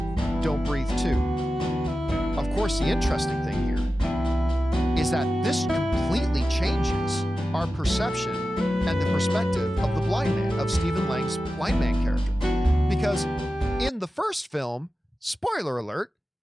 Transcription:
0.00 0.14 G1 medium
0.00 0.14 E3 medium
0.00 0.13 G3 medium
0.00 0.13 C4 soft
0.00 0.13 E4 medium
0.17 1.08 G1 medium
0.17 1.11 G2 medium
0.17 0.65 E3 medium
0.17 0.65 B3 medium
0.17 0.65 D4 medium
0.17 kick medium
0.17 cross-stick medium
0.17 snare soft
0.21 0.93 E4 medium
0.41 snare soft
0.64 snare soft
0.88 1.57 E3 medium
0.88 1.57 B3 medium
0.88 1.57 D4 medium
0.88 1.90 F#4 loud
0.88 kick soft
0.88 cross-stick medium
0.88 snare soft
1.12 2.04 D2 medium
1.12 2.06 D3 medium
1.12 kick medium
1.12 snare soft
1.37 snare soft
1.60 1.91 E3 medium
1.60 1.91 B3 soft
1.60 1.92 D4 medium
1.60 cross-stick medium
1.60 snare soft
1.84 2.10 E4 medium
1.84 kick soft
1.84 snare soft
2.08 3.00 G1 medium
2.08 3.02 G2 medium
2.08 2.56 E3 soft
2.08 2.56 B3 soft
2.08 2.57 D4 medium
2.08 2.38 E4 medium
2.08 kick medium
2.08 snare soft
2.32 2.60 D4 medium
2.32 snare soft
2.56 2.85 E4 medium
2.56 cross-stick medium
2.56 snare soft
2.80 3.48 E3 medium
2.80 3.49 B3 medium
2.80 3.49 D4 medium
2.80 3.78 G4 loud
2.80 kick soft
2.80 snare soft
3.04 3.49 D2 medium
3.04 3.50 D3 medium
3.04 kick medium
3.04 cross-stick medium
3.04 snare soft
3.28 snare soft
3.52 3.97 G1 medium
3.52 3.83 F3 soft
3.52 3.83 B3 medium
3.52 3.84 D#4 medium
3.52 snare soft
3.76 kick soft
3.76 snare soft
4.00 4.92 C2 medium
4.00 4.94 C3 medium
4.00 4.48 E3 medium
4.00 4.48 B3 medium
4.00 4.49 D4 medium
4.00 kick medium
4.00 cross-stick medium
4.00 snare soft
4.04 4.75 E4 medium
4.24 snare soft
4.48 snare soft
4.72 5.40 E3 medium
4.72 5.41 B3 medium
4.72 5.41 D4 medium
4.72 5.69 F#4 loud
4.72 kick soft
4.72 cross-stick medium
4.72 snare soft
4.96 5.90 G2 medium
4.96 5.88 G2 medium
4.96 kick medium
4.96 snare soft
5.20 snare soft
5.44 5.75 E3 soft
5.44 5.75 B3 medium
5.44 5.75 D4 medium
5.44 cross-stick medium
5.44 snare soft
5.68 6.14 E4 loud
5.68 kick soft
5.68 snare soft
5.92 6.84 C2 medium
5.92 6.86 C3 soft
5.92 6.40 E3 medium
5.92 6.41 B3 medium
5.92 6.41 D4 medium
5.92 kick medium
5.92 snare soft
6.16 6.42 D4 medium
6.16 snare soft
6.40 6.67 E4 medium
6.40 cross-stick medium
6.40 snare soft
6.64 7.33 E3 medium
6.64 7.33 B3 medium
6.64 7.33 D4 medium
6.64 7.61 G4 loud
6.64 kick soft
6.64 snare soft
6.88 7.80 G2 medium
6.88 7.82 G2 medium
6.88 kick medium
6.88 cross-stick medium
6.88 snare soft
7.12 snare soft
7.36 7.68 E3 medium
7.36 7.68 B3 soft
7.36 7.68 D4 medium
7.36 snare soft
7.60 kick soft
7.60 snare soft
7.84 8.76 B1 medium
7.84 8.79 B2 soft
7.84 8.53 F#3 medium
7.84 8.53 A3 medium
7.84 8.54 E4 medium
7.84 kick medium
7.84 cross-stick medium
7.84 snare soft
7.89 8.63 A4 loud
8.08 snare soft
8.33 snare soft
8.56 9.01 F#3 medium
8.56 9.01 A3 medium
8.56 9.01 E4 medium
8.56 kick soft
8.56 cross-stick medium
8.56 snare soft
8.61 9.58 B4 loud
8.80 9.73 F#2 medium
8.80 9.75 F#2 medium
8.80 kick medium
8.80 snare soft
9.05 9.73 F#3 medium
9.05 9.73 A3 medium
9.05 9.74 E4 medium
9.05 snare soft
9.29 cross-stick medium
9.29 snare soft
9.53 kick soft
9.53 snare soft
9.57 9.81 A4 medium
9.76 10.69 A1 medium
9.76 10.70 A2 medium
9.76 10.21 G3 medium
9.76 10.21 C4 medium
9.76 10.21 E4 medium
9.76 10.53 G4 medium
9.76 kick medium
9.76 snare soft
10.01 snare soft
10.24 10.72 G3 medium
10.24 10.73 C4 medium
10.24 10.73 E4 medium
10.24 cross-stick medium
10.24 snare soft
10.49 11.49 A4 loud
10.49 kick soft
10.49 snare soft
10.72 11.65 E2 medium
10.72 11.67 E3 medium
10.72 kick medium
10.72 cross-stick medium
10.72 snare soft
10.97 11.65 G3 medium
10.97 11.65 C4 medium
10.97 11.65 E4 medium
10.97 snare soft
11.21 snare soft
11.45 11.70 G4 medium
11.45 kick soft
11.45 snare soft
11.68 12.61 G1 medium
11.68 12.62 G2 medium
11.68 12.16 E3 medium
11.68 12.17 B3 medium
11.68 12.17 D4 medium
11.68 12.12 E4 medium
11.68 kick medium
11.68 cross-stick medium
11.68 snare soft
11.92 snare soft
12.17 snare soft
12.40 13.09 E3 medium
12.40 13.09 B3 medium
12.40 13.09 D4 medium
12.40 13.17 F#4 loud
12.40 kick soft
12.40 cross-stick medium
12.40 snare soft
12.64 13.57 D2 medium
12.64 13.59 D3 medium
12.64 kick medium
12.64 snare soft
12.89 snare soft
13.13 13.44 E3 soft
13.13 13.44 B3 medium
13.13 13.44 D4 medium
13.13 13.38 G4 loud
13.13 cross-stick medium
13.13 snare soft
13.37 13.89 G4 loud
13.37 kick soft
13.37 snare soft
13.60 13.89 G1 medium
13.60 13.89 G2 medium
13.60 13.89 B3 medium
13.60 13.89 D4 medium
13.60 kick medium
13.60 snare soft
13.85 snare soft

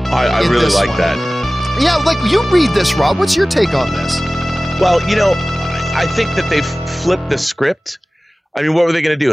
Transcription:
0.00 0.83 B1 medium
0.05 0.32 E5 loud
0.33 0.40 D5 medium
0.41 0.49 D5 medium
0.49 0.57 D5 medium
0.57 0.65 D5 medium
0.65 0.73 D5 medium
0.73 0.81 D5 medium
0.81 0.87 D5 medium
0.87 1.13 B1 loud
0.87 0.94 C#5 medium
0.95 1.02 C#5 medium
1.02 1.09 C#5 medium
1.09 1.16 C#5 medium
1.16 1.41 B2 medium
1.16 1.23 C#5 medium
1.25 1.31 C#5 medium
1.32 1.39 C#5 medium
1.43 1.95 B1 loud
1.43 1.51 D5 medium
1.51 1.59 D5 medium
1.60 1.66 D5 medium
1.67 1.74 D5 medium
1.75 1.82 D5 medium
1.82 1.89 D5 medium
1.90 1.97 D5 medium
1.98 3.06 B1 medium
1.98 2.04 D5 medium
2.05 2.13 D5 medium
2.13 2.21 D5 medium
2.21 2.28 D5 medium
2.28 2.36 D5 medium
2.36 2.43 D5 medium
2.44 2.51 D5 medium
2.51 2.59 D5 medium
2.59 2.67 D5 medium
2.68 2.75 D5 medium
2.75 2.82 D5 medium
2.82 2.90 D5 medium
2.91 2.98 D5 medium
2.98 3.06 D5 medium
3.10 3.35 F#2 medium
3.37 3.62 E2 medium
3.65 7.33 E1 loud
3.65 3.73 E5 medium
3.73 3.80 E5 medium
3.81 3.88 E5 medium
3.89 3.96 E5 medium
3.97 4.03 E5 medium
4.03 4.11 E5 medium
4.12 4.18 E5 medium
4.19 4.26 E5 medium
4.27 4.34 E5 medium
4.35 4.42 E5 medium
4.42 4.49 E5 medium
4.50 4.57 E5 medium
4.57 4.65 E5 medium
4.65 4.72 E5 medium
4.73 4.79 E5 medium
4.80 4.87 E5 medium
4.88 4.95 E5 medium
4.95 5.03 E5 medium
5.03 5.10 E5 medium
5.11 5.17 E5 medium
5.18 5.25 E5 medium
5.26 5.33 E5 medium
5.34 5.41 E5 medium
5.41 5.49 E5 medium
5.49 5.56 E5 medium
5.56 5.64 E5 medium
5.65 5.71 E5 medium
5.72 5.79 E5 medium
5.80 5.87 E5 medium
5.87 5.93 E5 medium
5.94 6.01 E5 medium
6.03 6.10 E5 medium
6.11 6.18 E5 medium
6.18 6.25 E5 medium
6.25 6.32 E5 medium
6.33 6.40 E5 medium
6.40 6.48 E5 medium
6.48 6.56 E5 medium
6.57 6.64 E5 medium

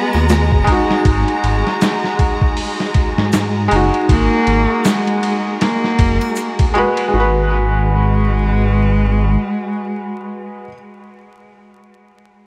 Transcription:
0.00 0.62 G#3 medium
0.00 7.15 G#3 medium
0.00 0.68 B3 medium
0.00 0.64 F#4 medium
0.00 7.15 G#4 medium
0.00 0.66 B4 loud
0.00 7.15 A#5 medium
0.13 0.54 D#2 loud
0.13 snare soft
0.13 triangle medium
0.29 snare loud
0.29 ride medium
0.29 shaker medium
0.52 0.66 F#1 medium
0.52 kick medium
0.64 3.66 G#3 medium
0.64 3.68 D#4 medium
0.64 kick medium
0.64 ride medium
0.72 3.70 F#4 loud
0.91 snare medium
1.05 1.25 G#1 medium
1.05 kick loud
1.05 ride medium
1.28 ride soft
1.44 1.63 G#1 medium
1.44 ride medium
1.67 snare medium
1.81 snare loud
1.81 ride medium
1.81 shaker medium
2.04 snare soft
2.19 kick medium
2.19 ride medium
2.41 kick medium
2.57 open hi-hat medium
2.80 snare medium
2.94 kick medium
2.94 ride medium
3.18 3.68 G#2 medium
3.18 snare medium
3.33 snare loud
3.33 ride medium
3.33 shaker medium
3.68 3.91 F#1 medium
3.68 6.70 G#3 loud
3.68 6.72 D#4 medium
3.68 ride medium
3.76 6.74 F#4 loud
3.94 ride soft
4.09 4.29 G#1 loud
4.09 4.89 A#3 loud
4.09 kick loud
4.09 ride medium
4.47 4.67 G#1 medium
4.47 ride medium
4.85 5.64 G#3 loud
4.85 snare loud
4.85 ride medium
4.85 shaker medium
5.07 ride soft
5.23 ride medium
5.61 6.76 A#3 loud
5.61 snare loud
5.61 ride medium
5.84 snare soft
5.99 6.19 F#1 loud
5.99 kick medium
5.99 ride medium
6.21 ride soft
6.21 triangle medium
6.36 ride medium
6.36 shaker medium
6.59 kick medium
6.59 ride medium
6.74 7.07 G#3 loud
6.74 7.12 F#4 medium
6.74 7.18 B4 loud
6.74 ride soft
6.97 ride medium
7.08 10.62 G#3 medium
7.14 9.37 G#1 loud
7.14 10.68 G#3 medium
7.14 10.68 F#4 medium
7.20 10.74 B4 medium

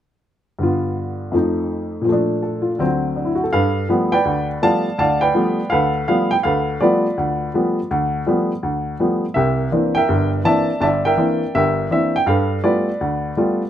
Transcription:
0.59 1.32 G2 soft
0.59 1.33 D3 soft
0.59 1.34 B3 soft
0.63 1.34 F4 medium
1.32 2.05 F2 medium
1.32 2.04 F3 soft
1.32 2.07 A3 soft
1.37 2.08 D#4 soft
2.01 2.77 A#2 soft
2.01 2.78 F3 soft
2.09 2.80 A3 soft
2.09 2.82 D4 medium
2.43 2.70 A4 soft
2.62 2.87 F4 soft
2.79 3.52 D2 soft
2.79 3.52 D3 soft
2.79 3.52 F#3 medium
2.79 3.52 C4 medium
3.16 3.32 D4 soft
3.25 3.40 E4 soft
3.35 3.46 F#4 medium
3.44 3.51 A4 soft
3.53 3.84 G2 medium
3.53 4.21 A4 medium
3.53 4.11 B4 medium
3.53 3.86 F5 medium
3.89 4.13 F3 soft
3.89 4.14 G3 soft
3.89 4.14 A3 soft
3.89 4.14 B3 medium
4.12 4.81 B4 medium
4.12 4.62 D5 medium
4.12 4.46 G5 medium
4.25 4.56 D2 medium
4.62 4.86 F3 soft
4.62 4.87 G3 soft
4.62 4.86 A3 soft
4.62 4.87 B3 soft
4.62 4.99 D5 medium
4.62 4.99 F5 medium
4.62 4.97 A5 medium
4.98 5.29 D2 medium
4.98 5.21 D5 medium
4.98 5.68 F5 medium
4.98 5.22 A5 medium
5.21 5.70 B4 medium
5.21 5.90 D5 medium
5.21 5.72 G5 medium
5.34 5.59 F3 soft
5.34 5.59 G3 soft
5.34 5.59 A3 soft
5.34 5.60 B3 medium
5.70 6.03 D2 medium
5.70 6.40 A4 medium
5.70 6.40 B4 medium
5.70 6.07 F5 medium
6.08 6.32 F3 soft
6.08 6.33 G3 soft
6.08 6.33 A3 soft
6.08 6.33 B3 medium
6.08 6.29 F5 medium
6.31 6.36 G5 medium
6.43 6.76 D2 medium
6.43 7.13 A4 medium
6.43 6.81 B4 medium
6.43 6.81 F5 medium
6.81 7.06 F3 soft
6.81 7.05 G3 soft
6.81 7.06 A3 soft
6.81 7.06 B3 medium
6.81 7.86 F4 soft
6.81 7.86 B4 medium
6.81 7.85 D5 medium
7.17 7.48 D2 medium
7.54 7.78 F3 soft
7.54 7.79 G3 soft
7.54 7.79 A3 soft
7.54 7.79 B3 medium
7.91 8.21 D2 medium
8.27 8.51 F3 medium
8.27 8.51 G3 soft
8.27 8.51 A3 soft
8.27 8.52 B3 medium
8.63 8.94 D2 medium
9.00 9.24 F3 soft
9.00 9.24 G3 soft
9.00 9.25 A3 soft
9.00 9.24 B3 medium
9.34 9.67 C2 medium
9.34 10.05 G4 medium
9.34 9.96 A#4 soft
9.34 9.68 E5 medium
9.72 9.96 E3 soft
9.72 9.97 A#3 soft
9.72 9.97 C4 soft
9.72 9.97 D4 medium
9.95 10.65 A#4 medium
9.95 10.45 E5 medium
9.95 10.29 G5 medium
10.09 10.40 G1 medium
10.09 10.40 G2 medium
10.44 10.69 E3 soft
10.44 10.69 A#3 soft
10.44 10.69 C4 soft
10.44 10.70 D4 medium
10.44 10.82 D5 medium
10.44 10.82 E5 medium
10.44 10.80 A5 medium
10.80 11.12 G1 medium
10.80 11.51 D5 medium
10.80 11.05 E5 medium
10.80 10.87 A5 medium
11.05 11.54 A#4 medium
11.05 11.53 E5 medium
11.05 11.55 G5 medium
11.17 11.42 E3 soft
11.17 11.42 A#3 soft
11.17 11.42 C4 soft
11.17 11.42 D4 medium
11.55 11.86 G1 medium
11.55 12.24 G4 medium
11.55 12.23 A#4 medium
11.55 11.88 E5 medium
11.91 12.15 E3 soft
11.91 12.15 A#3 soft
11.91 12.15 C4 soft
11.91 12.16 D4 soft
11.91 12.15 E5 medium
12.16 12.28 G5 medium
12.26 12.58 G2 medium
12.26 12.97 A4 medium
12.26 12.63 B4 soft
12.26 12.61 F5 medium
12.64 12.88 G3 medium
12.64 12.88 A3 soft
12.64 12.88 B3 soft
12.64 12.88 F4 medium
12.64 13.69 B4 medium
12.64 13.69 D5 medium
13.01 13.32 D2 medium
13.37 13.61 G3 medium
13.37 13.61 A3 soft
13.37 13.61 B3 soft
13.37 13.62 F4 medium

